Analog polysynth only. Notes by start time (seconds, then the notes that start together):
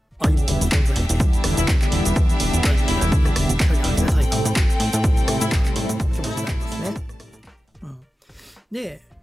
0.23 D3 G3 B3 E4
0.47 D3 G3 B3 E4
1.20 D3 G3 B3 E4
1.43 D3 G3 B3 E4
1.57 D3 G3 B3 E4
1.81 D3 G3 B3 E4
2.15 D3 G3 B3
2.39 D3 G3 B3 E4
3.25 D3 G3 B3 E4
3.36 D3 G3 B3 E4
3.60 D3 B3 E4
3.97 D3 G3 B3 E4
4.32 C3 G3 A3 E4
5.03 C3 G3 A3 E4
5.27 C3 G3 A3 E4
5.41 C3 G3 A3 E4
5.65 C3 G3 A3 E4
5.99 C3 G3 A3 E4
6.23 C3 G3 A3 E4
7.09 C3 G3 A3 E4
7.19 C3 G3 A3 E4
7.81 C3 G3 A3 E4